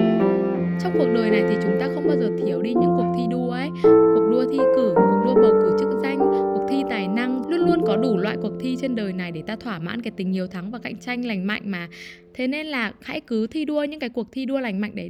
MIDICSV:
0, 0, Header, 1, 3, 480
1, 0, Start_track
1, 0, Key_signature, -1, "major"
1, 0, Tempo, 729927
1, 369, Time_signature, 6, 3, 24, 8
1, 2770, Tempo, 781250
1, 3730, Tempo, 878477
1, 4210, Tempo, 961538
1, 7925, End_track
2, 0, Start_track
2, 0, Title_t, "Grand piano"
2, 0, Program_c, 0, 0
2, 0, Control_c, 0, 64, 127
2, 0, Note_on_c, 0, 36, 48
2, 0, Note_on_c, 0, 53, 33
2, 0, Note_on_c, 0, 60, 29
2, 0, Note_on_c, 0, 67, 35
2, 104, Note_off_c, 0, 53, 0
2, 106, Note_off_c, 0, 67, 0
2, 129, Note_off_c, 0, 60, 0
2, 129, Note_on_c, 0, 60, 22
2, 129, Note_on_c, 0, 67, 24
2, 341, Note_off_c, 0, 36, 0
2, 345, Note_off_c, 0, 60, 0
2, 345, Note_off_c, 0, 67, 0
2, 372, Note_on_c, 0, 41, 30
2, 381, Control_c, 0, 64, 0
2, 505, Control_c, 0, 64, 127
2, 616, Note_on_c, 0, 53, 25
2, 618, Note_on_c, 0, 69, 28
2, 831, Note_off_c, 0, 53, 0
2, 832, Note_off_c, 0, 69, 0
2, 854, Note_on_c, 0, 60, 28
2, 857, Note_on_c, 0, 69, 29
2, 1070, Note_off_c, 0, 60, 0
2, 1072, Note_off_c, 0, 69, 0
2, 1097, Note_on_c, 0, 60, 24
2, 1101, Note_on_c, 0, 69, 22
2, 1313, Note_off_c, 0, 60, 0
2, 1315, Note_off_c, 0, 69, 0
2, 1343, Note_on_c, 0, 53, 24
2, 1347, Note_on_c, 0, 69, 26
2, 1558, Note_off_c, 0, 53, 0
2, 1560, Note_off_c, 0, 69, 0
2, 1586, Note_on_c, 0, 60, 21
2, 1586, Note_on_c, 0, 69, 21
2, 1793, Note_off_c, 0, 41, 0
2, 1798, Note_off_c, 0, 60, 0
2, 1798, Note_off_c, 0, 69, 0
2, 1810, Note_on_c, 0, 65, 46
2, 1825, Note_on_c, 0, 41, 34
2, 1829, Control_c, 0, 64, 0
2, 1951, Control_c, 0, 64, 127
2, 2499, Note_off_c, 0, 65, 0
2, 2525, Note_on_c, 0, 69, 62
2, 2536, Note_on_c, 0, 64, 30
2, 2974, Note_off_c, 0, 69, 0
2, 2998, Note_on_c, 0, 72, 53
2, 3214, Note_off_c, 0, 41, 0
2, 3215, Note_off_c, 0, 64, 0
2, 3218, Note_off_c, 0, 72, 0
2, 3231, Note_on_c, 0, 70, 64
2, 3237, Note_on_c, 0, 43, 47
2, 3249, Control_c, 0, 64, 0
2, 3377, Control_c, 0, 64, 127
2, 3459, Note_off_c, 0, 70, 0
2, 3474, Note_on_c, 0, 69, 58
2, 3940, Note_off_c, 0, 69, 0
2, 3962, Note_on_c, 0, 67, 50
2, 3963, Note_on_c, 0, 62, 28
2, 3966, Note_on_c, 0, 70, 30
2, 4672, Note_off_c, 0, 62, 0
2, 4672, Note_off_c, 0, 67, 0
2, 4673, Note_off_c, 0, 43, 0
2, 4673, Note_off_c, 0, 70, 0
2, 4684, Note_on_c, 0, 65, 37
2, 4689, Note_on_c, 0, 41, 26
2, 4706, Control_c, 0, 64, 0
2, 4724, Note_on_c, 0, 53, 26
2, 4752, Note_off_c, 0, 65, 0
2, 4759, Note_on_c, 0, 65, 26
2, 4794, Note_on_c, 0, 69, 25
2, 4811, Control_c, 0, 64, 127
2, 4828, Note_on_c, 0, 76, 28
2, 6911, Note_off_c, 0, 41, 0
2, 6947, Note_off_c, 0, 53, 0
2, 6982, Note_off_c, 0, 65, 0
2, 7017, Note_off_c, 0, 69, 0
2, 7050, Note_off_c, 0, 76, 0
2, 7581, Control_c, 0, 64, 0
2, 7925, End_track
3, 0, Start_track
3, 0, Title_t, "Cello"
3, 0, Program_c, 1, 42
3, 0, Note_on_c, 1, 57, 72
3, 128, Note_on_c, 1, 55, 48
3, 138, Note_off_c, 1, 57, 0
3, 377, Note_on_c, 1, 53, 56
3, 386, Note_off_c, 1, 55, 0
3, 1582, Note_off_c, 1, 53, 0
3, 7925, End_track
0, 0, End_of_file